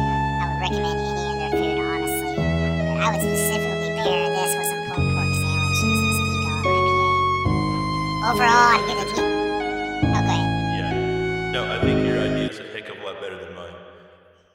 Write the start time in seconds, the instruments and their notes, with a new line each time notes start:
Already playing: grand piano C#2, violin A5
0.70 grand piano G#3, violin G#5
1.52 grand piano E4 G#4, violin F#5
2.36 grand piano E2, violin E5
2.80 violin D#5
3.21 grand piano G#3, violin E5
3.97 violin A5
4.04 grand piano G#4 C#5, violin G#5
4.96 grand piano F#1, violin D#6
5.81 grand piano A3
6.64 grand piano F#4 C#5, violin C#6
7.45 grand piano G#1, violin C6
8.32 grand piano G#3
9.17 grand piano D#4 G#4, violin G#5
9.60 violin F#5
10.02 grand piano A1, violin G#5
10.84 violin G#5
10.91 grand piano F#4, violin F#5
11.82 grand piano G#1 C4 F#4 G#4, violin D#5